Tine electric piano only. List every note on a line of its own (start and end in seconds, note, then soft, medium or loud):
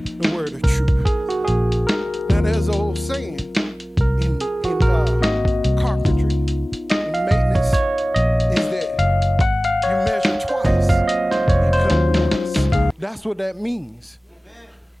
0.00 2.32 F3 soft
0.00 2.33 A#3 soft
0.00 2.33 D#4 medium
0.64 1.07 A#4 medium
1.05 1.31 G#4 medium
1.29 1.47 F#4 medium
1.45 1.89 G#4 medium
1.87 2.67 A#4 medium
2.29 2.88 F#3 medium
2.29 2.88 C4 soft
2.29 2.89 F4 medium
4.01 4.42 A#4 medium
4.41 4.65 G#4 medium
4.65 4.72 F#4 medium
4.82 5.24 A#4 medium
5.21 6.01 A#3 medium
5.21 6.01 C4 soft
5.21 6.01 F#4 medium
5.21 6.02 D#5 loud
6.05 7.27 B3 medium
6.05 7.27 D#4 medium
6.05 7.27 F4 medium
6.91 7.15 D#5 medium
7.14 7.30 F5 medium
7.31 7.54 D#5 medium
7.55 7.72 C#5 medium
7.73 8.16 C#5 medium
8.14 9.00 D#5 loud
8.99 9.41 F5 medium
9.41 9.65 F#5 loud
9.65 9.82 F5 loud
9.83 10.44 C#5 loud
10.49 10.66 C5 medium
10.64 11.85 F#3 medium
10.64 11.85 A#3 medium
10.64 11.85 C4 medium
10.64 11.85 F4 medium
10.64 10.90 D#5 medium
10.89 11.07 F5 medium
11.07 11.32 D#5 medium
11.31 11.49 C5 medium
11.49 11.71 C#5 medium
11.73 12.52 C5 medium
11.89 12.69 F#3 medium
11.89 12.69 C#4 medium
11.89 12.69 F4 medium
12.72 12.91 F3 soft
12.72 12.91 A#3 soft
12.72 12.91 D#4 soft
12.72 12.91 G#4 medium
12.72 12.91 F5 medium